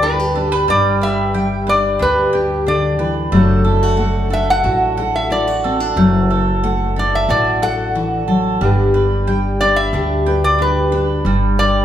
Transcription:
Already playing: upright bass D2, steel-string acoustic guitar G2 G3 D4 B4, mandolin G3 B4 G5
0.02 mandolin D4, steel-string acoustic guitar E4, resonator guitar played with a steel bar B4
0.19 steel-string acoustic guitar G4
0.36 steel-string acoustic guitar D4, mandolin A4
0.52 mandolin B4
0.68 upright bass G1, steel-string acoustic guitar G2, mandolin G3, resonator guitar played with a steel bar D5
1.01 steel-string acoustic guitar G4, mandolin B4, resonator guitar played with a steel bar E5
1.34 steel-string acoustic guitar G3, mandolin G5
1.67 steel-string acoustic guitar D4, mandolin B4, resonator guitar played with a steel bar D5
1.99 upright bass D2, mandolin D4, steel-string acoustic guitar G4, resonator guitar played with a steel bar B4
2.33 steel-string acoustic guitar G4, mandolin G5
2.67 steel-string acoustic guitar D3, mandolin D4, resonator guitar played with a steel bar D5
2.99 steel-string acoustic guitar E3, mandolin B4
3.32 upright bass F#1, steel-string acoustic guitar F#3 A3 D4 F#4, mandolin A3
3.36 steel-string acoustic guitar A4
3.65 steel-string acoustic guitar E4, mandolin A4
3.83 steel-string acoustic guitar F#4
3.97 steel-string acoustic guitar A3, mandolin F#5
4.30 steel-string acoustic guitar D4, mandolin A4, resonator guitar played with a steel bar E5
4.50 resonator guitar played with a steel bar F#5
4.64 upright bass A1, mandolin F#4, steel-string acoustic guitar F#4
4.97 steel-string acoustic guitar A4, mandolin F#5
5.16 resonator guitar played with a steel bar E5
5.30 steel-string acoustic guitar E4, mandolin F#4, resonator guitar played with a steel bar D5
5.47 steel-string acoustic guitar F#4
5.64 steel-string acoustic guitar C4, mandolin A4
5.80 steel-string acoustic guitar D4
5.96 upright bass F#1, steel-string acoustic guitar F#3, mandolin A3
6.30 steel-string acoustic guitar F#4, mandolin A4
6.64 steel-string acoustic guitar A3, mandolin F#5
6.96 steel-string acoustic guitar D4, mandolin A4, resonator guitar played with a steel bar D5
7.15 resonator guitar played with a steel bar E5
7.29 upright bass A1, steel-string acoustic guitar F#4, mandolin F#4, resonator guitar played with a steel bar D5
7.62 steel-string acoustic guitar A4, mandolin F#5, resonator guitar played with a steel bar F#5
7.95 steel-string acoustic guitar E3, mandolin F#4
8.28 steel-string acoustic guitar F#3, mandolin A4
8.61 upright bass G1, steel-string acoustic guitar G2 G3 D4 G4 B4, mandolin G3
8.94 steel-string acoustic guitar G4, mandolin B4
9.28 steel-string acoustic guitar G3, mandolin G5
9.61 steel-string acoustic guitar D4, mandolin B4, resonator guitar played with a steel bar D5
9.76 resonator guitar played with a steel bar E5
9.93 upright bass D2, mandolin D4, steel-string acoustic guitar G4
10.26 steel-string acoustic guitar B4, mandolin G5
10.44 resonator guitar played with a steel bar D5
10.59 mandolin D4, steel-string acoustic guitar G4, resonator guitar played with a steel bar B4
10.92 steel-string acoustic guitar D4, mandolin B4
11.25 upright bass G1, steel-string acoustic guitar G2, mandolin G3
11.58 steel-string acoustic guitar G4, mandolin B4, resonator guitar played with a steel bar D5

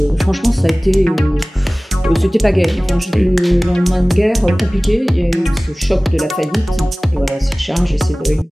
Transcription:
0.09 analog synth bass F#1
0.20 synth arpeggio sound F#3, kick, shaker
0.34 synth arpeggio sound C#4
0.45 analog synth bass F#1, closed hi-hat, shaker
0.58 analog synth bass F#2
0.69 finger snap, kick
0.82 analog synth bass F#1
0.93 analog synth bass F#1, closed hi-hat
1.07 synth arpeggio sound F#3
1.18 synth arpeggio sound C#4, kick
1.31 analog synth bass F#1
1.42 finger snap, closed hi-hat
1.55 analog synth bass F#1
1.67 finger snap, kick
1.91 analog synth bass F#1, synth arpeggio sound F#3, closed hi-hat, shaker
2.04 analog synth bass F#1, synth arpeggio sound C#4
2.16 kick
2.40 analog synth bass F#1, closed hi-hat
2.53 analog synth bass F#2
2.64 finger snap, kick
2.77 analog synth bass F#1, synth arpeggio sound F#3
2.89 analog synth bass F#1, synth arpeggio sound C#4, closed hi-hat
3.02 shaker
3.13 kick
3.26 analog synth bass F#1
3.38 finger snap, closed hi-hat
3.50 analog synth bass F#1
3.62 synth arpeggio sound F#3, finger snap, kick
3.75 synth arpeggio sound C#4
3.86 analog synth bass F#1, closed hi-hat, shaker
3.99 analog synth bass F#1
4.11 kick, shaker
4.35 analog synth bass F#1, closed hi-hat, shaker
4.48 analog synth bass F#2, synth arpeggio sound F#3
4.59 synth arpeggio sound C#4, finger snap, kick
4.72 analog synth bass F#1
4.84 analog synth bass F#1, closed hi-hat
5.08 kick
5.21 analog synth bass F#1
5.33 synth arpeggio sound F#3, finger snap, closed hi-hat
5.46 analog synth bass F#1, synth arpeggio sound C#4, shaker
5.57 finger snap, kick
5.81 analog synth bass F#1, closed hi-hat, shaker
5.95 analog synth bass F#1
6.06 kick
6.19 synth arpeggio sound F#3, shaker
6.30 synth arpeggio sound F#4, closed hi-hat
6.43 closed hi-hat
6.55 finger snap, kick, shaker
6.68 analog synth bass E1, synth arpeggio sound F#3, closed hi-hat
6.79 analog synth bass F#1, synth arpeggio sound F#3, closed hi-hat
6.92 shaker
7.03 kick
7.16 analog synth bass F#1, synth arpeggio sound F#3
7.28 synth arpeggio sound C#4, finger snap, closed hi-hat
7.41 analog synth bass F#1
7.52 finger snap, kick
7.76 analog synth bass F#1, closed hi-hat, shaker
7.89 analog synth bass F#1
8.01 synth arpeggio sound F#3, kick, shaker
8.14 synth arpeggio sound C#4
8.25 analog synth bass F#1, closed hi-hat, shaker
8.38 analog synth bass F#2

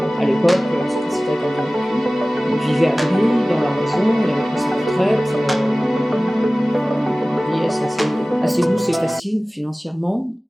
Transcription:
Already playing: string section D3 A3 B3 F#4 B4, felt piano A3 B3 D4 F#4 A4
0.02 synth arpeggio sound F#5
0.18 felt piano A3, synth arpeggio sound A4
0.49 felt piano B3, synth arpeggio sound B4, clap
0.65 synth arpeggio sound D5
0.81 felt piano D4, synth arpeggio sound F#5
0.96 synth arpeggio sound A4
1.12 felt piano F#4
1.27 synth arpeggio sound B4
1.43 felt piano A4, synth arpeggio sound D5
1.59 synth arpeggio sound F#5
1.74 felt piano A3, synth arpeggio sound A4
2.06 felt piano B3, synth arpeggio sound B4
2.21 synth arpeggio sound D5
2.37 felt piano A3, synth arpeggio sound F#5
2.52 synth arpeggio sound A4
2.68 felt piano B3
2.84 synth arpeggio sound B4
2.99 felt piano D4, synth arpeggio sound D5, clap
3.15 synth arpeggio sound F#5
3.30 felt piano F#4, synth arpeggio sound A4
3.61 felt piano A4, synth arpeggio sound B4
3.78 synth arpeggio sound D5
3.93 felt piano A3, synth arpeggio sound F#5
4.09 synth arpeggio sound A4
4.24 felt piano B3
4.40 synth arpeggio sound B4
4.55 felt piano D4, synth arpeggio sound D5
4.72 synth arpeggio sound F#5
4.87 felt piano F#4, synth arpeggio sound A4
5.18 felt piano A4, synth arpeggio sound B4
5.34 synth arpeggio sound D5
5.50 felt piano A3, synth arpeggio sound F#5, clap
5.66 synth arpeggio sound A4
5.81 felt piano B3
5.97 synth arpeggio sound B4
6.12 felt piano A3, synth arpeggio sound D5
6.28 synth arpeggio sound F#5
6.43 felt piano B3, synth arpeggio sound A4
6.74 felt piano D4, synth arpeggio sound B4
6.91 synth arpeggio sound D5
7.06 felt piano F#4, synth arpeggio sound F#5
7.22 synth arpeggio sound A4
7.37 felt piano A4
7.53 synth arpeggio sound B4
7.69 felt piano F#4, synth arpeggio sound D5
7.84 synth arpeggio sound F#5
8.00 felt piano A3, synth arpeggio sound A4, clap
8.31 felt piano B3, synth arpeggio sound B4
8.47 synth arpeggio sound D5
8.62 string section B2, felt piano B4, synth arpeggio sound B5, shaker
8.78 string section E3 G4, synth arpeggio sound B4, shaker
8.93 felt piano E5, shaker
8.98 string section B3
9.09 synth arpeggio sound E5, shaker

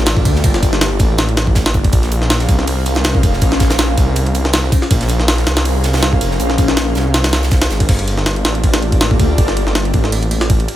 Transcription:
Already playing: detuned saw bass A1
0.06 snare, closed hi-hat, ride
0.17 kick
0.25 detuned saw bass D2, kick, closed hi-hat, ride
0.36 snare
0.44 detuned saw bass G1, kick, closed hi-hat, ride
0.54 snare
0.63 kick, closed hi-hat, ride
0.73 snare
0.81 snare, closed hi-hat, ride
0.99 detuned saw bass A1, kick, closed hi-hat, ride
1.18 snare, closed hi-hat, ride
1.29 ride
1.37 snare, closed hi-hat, ride
1.47 kick
1.55 kick, snare, closed hi-hat, ride
1.66 detuned saw bass A1, snare, ride
1.74 detuned saw bass G1, kick, closed hi-hat
1.84 kick, ride
1.93 detuned saw bass A#1, ambient pad C#4 G#4 A#4 C5 F5, kick, closed hi-hat, ride
2.03 snare, ride
2.12 closed hi-hat, ride
2.22 snare
2.30 snare, closed hi-hat, ride
2.40 snare, ride
2.49 detuned saw bass C2, kick, closed hi-hat, ride
2.59 snare
2.67 open hi-hat, ride
2.86 closed hi-hat, ride
2.95 snare, closed hi-hat
3.04 snare, closed hi-hat, ride
3.15 kick
3.23 detuned saw bass F1, kick, closed hi-hat, ride
3.33 snare
3.42 detuned saw bass A#1, kick, closed hi-hat, ride
3.52 snare
3.60 kick, snare, closed hi-hat, ride
3.70 snare, closed hi-hat
3.79 snare, closed hi-hat, ride
3.98 detuned saw bass C2, kick, closed hi-hat, ride
4.16 closed hi-hat, ride
4.26 ride
4.35 closed hi-hat, ride
4.45 snare
4.53 snare, closed hi-hat, ride
4.72 kick, closed hi-hat, ride
4.82 snare
4.91 detuned saw bass A#1, ambient pad C#4 G#4 A#4 C5 F5, kick, closed hi-hat, ride
5.01 snare, ride
5.08 closed hi-hat, ride
5.20 snare
5.28 snare, closed hi-hat, ride
5.38 snare, ride
5.46 detuned saw bass C2, snare, closed hi-hat, ride
5.57 snare, ride
5.65 open hi-hat, ride
5.84 snare, closed hi-hat, ride
5.93 snare, closed hi-hat
5.97 snare, closed hi-hat
6.03 snare, ride
6.13 kick
6.21 detuned saw bass F1, closed hi-hat, ride
6.31 snare
6.40 detuned saw bass A#1, closed hi-hat, ride
6.50 snare
6.58 kick, closed hi-hat, ride
6.68 snare
6.77 snare, closed hi-hat, ride
6.95 detuned saw bass C2, snare, closed hi-hat
7.14 snare, closed hi-hat, ride
7.24 snare, closed hi-hat, ride
7.33 snare, closed hi-hat, ride
7.43 snare, closed hi-hat
7.51 kick, snare, closed hi-hat, ride
7.61 snare, closed hi-hat, ride
7.70 detuned saw bass G#1, snare, closed hi-hat
7.80 kick, ride
7.89 detuned saw bass G1, ambient pad A#3 F4 G4 A4 D5, kick, crash, ride
7.99 ride
8.08 ride
8.18 snare
8.26 snare, ride
8.36 ride
8.45 detuned saw bass A1, snare, ride
8.55 ride
8.64 kick, ride
8.74 snare, ride
8.82 ride
8.92 kick, ride
9.01 snare, ride
9.11 kick
9.20 detuned saw bass D2, kick, ride
9.38 detuned saw bass G1, kick, ride
9.48 snare
9.57 ride
9.67 snare
9.75 snare, ride
9.85 ride
9.94 detuned saw bass A1, kick, ride
10.04 snare
10.12 ride
10.23 ride
10.31 ride
10.41 snare
10.50 kick, ride
10.60 ride
10.68 ride

